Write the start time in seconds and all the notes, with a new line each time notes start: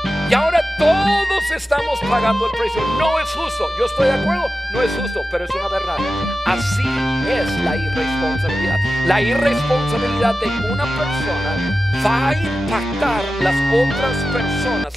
0.04 G2 D3 G3 G5
0.32 F5
0.58 G5
0.79 G2 D3 G3
1.08 A#5
1.79 A#4
2.03 G2 D3 G3 C5
2.54 A#4
2.77 G2 D3 G3 C5
3.03 D5
3.99 G2 D3 G3 G5
4.75 G2 D3 G3
5.50 D5
5.99 G2 D5
6.23 muted distorted electric guitar stroke
6.47 A#2 F5
6.58 G2
6.71 G2
6.84 C3
6.98 G5
7.21 G2
7.49 G5
7.57 F2
7.72 G2
7.95 C3
7.99 G5
8.35 G2
8.48 G2 A#5
8.71 G2
8.84 C3
9.22 A#2
9.47 D5
9.59 D3
9.95 G2 D5
10.22 muted distorted electric guitar stroke
10.45 A#2 F5
10.57 G2
10.70 G2
10.82 C3
10.99 G5
11.20 G2
11.57 F2
11.70 G2
11.94 C3
12.32 G2
12.44 G2
12.67 A#2
12.93 G2
13.05 D3
13.18 G3
13.41 C#3 A#5
13.89 G2 D3 G3 G5
14.40 G5
14.62 G2 D3 G3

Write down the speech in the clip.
Y ahora todos estamos pagando el precio. No es justo. Yo estoy de acuerdo. No es justo, pero es una verdad. Así es la irresponsabilidad. La irresponsabilidad de una persona va a impactar las otras personas,